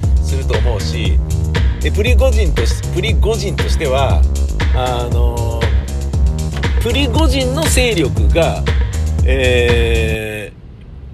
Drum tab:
HH |xxoxx-oxx-o-x-ox|xxoxx-oxx-o-x-ox|xxoxx-oxx-o-x-ox|xxoxx-oxx-o-x-ox|
SH |x-xxx-xxx-xxx-xx|x-xxx-xxx-xxx-xx|x-xxx-xxx-xxx-xx|x-xxx-xxx-xxx-xx|
CP |----x-x-----x---|----x-------x---|----x-x-----x---|----x-------x---|
SD |----rr------r---|----rr------r---|----rr------r---|----rr------r---|
T2 |-----o----o-o---|-----o---------o|-----o----o-o---|-----o---------o|
BD |o---o---o---o---|o---o---o---o---|o---o---o---o---|o---o---o---o---|

HH |xxoxx-oxx-o-x-ox|
SH |x-xxx-xxx-xxx-xx|
CP |----x-x-----x---|
SD |----rr------r---|
T2 |-----o----o-o---|
BD |o---o---o---oo--|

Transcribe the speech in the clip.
すると思うし、で、プリゴジンとし、プリゴジンとしては、あのー、プリゴジンの勢力が、えー、